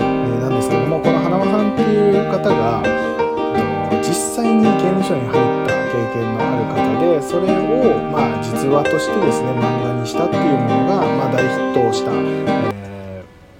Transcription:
Already playing: D#3
0.00 G3 C4 G4
0.51 G3 C4 G4
0.69 D#3 G3 C4 G4
0.86 G3 C4 G4
1.04 D#3 G3 C4 G4
1.40 D#3 G3 C4 G4
1.59 G3 C4 G4
1.77 D#3 A#3 D#4 G4
2.12 D#3 A#3 D#4 G4
2.49 D#3 A#3 D#4 G4 A#4
2.84 D#3 A#3 D#4 G4 C5
3.02 A#3 D#4 G4
3.19 A#4
3.37 A#3 D#4 G4
3.54 D#3 A#3 D#4 G4
3.90 D#3 A#3 D#4 G4
4.09 A#3 D#4 G4
4.44 A#3 D#4 G4
4.63 D#3 G3 C4 G4
4.98 D#3 G3 C4 G4
5.33 D#3 G3 C4 G4 A#4
5.68 D#3 G3 C4 G4 C5
5.86 G3 C4 G4
6.21 G3 C4 G4
6.39 D#3 G3 C4 G4 A#4
6.75 D#3 G3 C4 G4
6.94 G3 C4 G4
7.30 G3 C4 G4
7.47 D#3 A#3 D#4 G4
7.81 D#3 A#3 D#4 G4
8.17 D#3 A#3 D#4 G4 A#4
8.53 D#3 A#3 D#4 G4
8.71 A#3 D#4 G4
8.85 C5
9.07 A#3 D#4 G4
9.22 D#3 A#4
9.26 A#3 D#4 G4
9.57 D#3 A#4
9.62 A#3 D#4 G4
9.78 A#3 D#4 G4
10.14 A#3 D#4 G4
10.32 D#3 G3 C4 G4
10.68 D#3 G3 C4 G4
11.02 D#3 G3 C4 G4 A#4
11.38 D#3 G3 C4 G4 C5
11.57 G3 C4 G4
11.76 G4
11.92 G3 C4 G4
12.10 D#3 G3 C4 G4
12.47 D#3 G3 C4 G4
12.64 G3 C4 G4

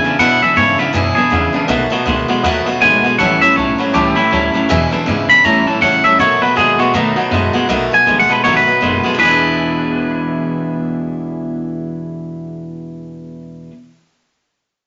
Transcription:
Already playing: G#5
0.04 E2 C#3 E3 G#3 D4 E4 B4 E5 G#5
0.19 E2 B2 E3 G#3 D4 E4 B4 E5 F#5 B5
0.41 E2 B2 E3 G#3 D4 E4 B4 E5 G#5, muted upright bass stroke
0.56 E2 G#2 C#3 E3 G#3 D4 E4 B4 C#5 E5 G#5
0.78 E2 C#3 E3 G#3 D4 E4 B4 E5 F#5, muted upright bass stroke
0.93 E2 F#2 B2 E3 G#3 D4 E4 G#4 B4 E5 G#5
1.15 E2 B2 E3 G#3 D4 E4 G#4 B4 E5 G#5
1.30 E2 C#3 E3 G#3 D4 E4 B4 E5 F#5
1.53 E2 C#3 E3 G#3 D4 E4 B4 E5 B5
1.67 B1 B2 D#3 F#3 A3 B3 F#4 B4 D#5 F#5
1.90 B2 F#3 A3 B3 F#4 B4 D#5 F#5, muted upright bass stroke
2.05 C#2 B2 D#3 G#3 A3 B3 F#4 B4 D#5 F#5
2.28 B2 G#3 A3 B3 F#4 B4 D#5 F#5, muted upright bass stroke
2.43 D#2 B2 D#3 F#3 A3 B3 F#4 B4 D#5 F#5
2.65 B2 F#3 B3 F#4 B4 D#5 F#5, muted upright bass stroke
2.69 A3
2.80 G#1 B2 D#3 G#3 A3 B3 B4 D#5 F#5 G#5
2.84 F#4
3.03 B2 G#3 B3 F#4 B4 D#5 F#5, muted upright bass stroke
3.08 A3
3.18 A1 A2 E3 G3 C#4 E4 C#5 E5 F#5 A5
3.41 A2 E3 G3 C#4 E4 C#5 E5 A5, muted upright bass stroke
3.56 B1 A2 E3 F#3 G3 C#4 E4 C#5 E5 A5
3.78 A2 F#3 G3 C#4 E4 B4 C#5 E5 F#5, muted upright bass stroke
3.94 C#2 A2 E3 G3 C#4 E4 G4 C#5 E5 A5
4.15 A2 E3 G3 C#4 E4 C#5 E5 G5, muted upright bass stroke
4.31 D2 A2 E3 F#3 G3 C#4 E4 C#5 E5 A5
4.53 A2 F#3 G3 C#4 E4 C#5 E5 A5
4.69 E2 B2 E3 G#3 D4 E4 B4 E5 G#5
4.91 E2 B2 E3 G#3 D4 E4 B4 E5 G#5, muted upright bass stroke
5.06 E2 G#2 C#3 E3 G#3 D4 E4 B4 E5 G#5
5.29 E2 C#3 E3 G#3 D4 E4 B4 E5 G#5 B5, muted upright bass stroke
5.44 A2 E3 G3 C#4 E4 C#5 E5 A5 A#5
5.66 A2 E3 G3 C#4 E4 C#5 E5 A5, muted upright bass stroke
5.81 A2 C#3 E3 F#3 G3 C#4 E4 C#5 E5 F#5 A5
6.03 A2 F#3 G3 C#4 E4 C#5 E5 A5, muted upright bass stroke
6.19 B2 D#3 F#3 A3 B3 F#4 B4 C#5 D#5 F#5
6.41 B2 F#3 A3 B3 F#4 B4 D#5 F#5, muted upright bass stroke
6.56 A#2 B2 D#3 G#3 A3 B3 F#4 G#4 B4 D#5 F#5
6.79 B2 G#3 A3 B3 F#4 B4 D#5 G#5, muted upright bass stroke
6.94 A2 B2 D#3 F#3 A3 B3 D#4 F#4 B4 D#5 F#5
7.16 B2 F#3 A3 B3 F#4 B4 D#5 F#5, muted upright bass stroke
7.31 F#2 B2 D#3 G#3 A3 B3 F#4 B4 D#5 F#5
7.53 B2 G#3 A3 B3 F#4 B4 D#5 F#5
7.69 B1 B2 D#3 F#3 A3 B3 F#4 B4 D#5 F#5
7.91 A3 B3 F#4 B4 D#5 F#5 G#5
8.06 A1 B2 D#3 G#3 A3 B3 F#4 B4 D#5 G#5
8.20 F#5
8.28 B2 G#3 A3 B3 F#4 B4 D#5 A5, muted upright bass stroke
8.44 G#1 B2 D#3 F#3 A3 B3 F#4 B4 C#5 D#5 F#5
8.57 B4
8.65 A3 B3 F#4 B4 D#5 F#5, muted upright bass stroke
8.81 F#1 B2 D#3 G#3 A3 B3 F#4 B4 D#5 F#5
9.03 B2 G#3 A3 B3 F#4 B4 D#5 F#5, muted upright bass stroke
9.15 E2 E3 B4
9.19 E2 B2 E3 B3 D4 G#4 B4 E5 G#5
9.25 G#3 D4
9.31 E4

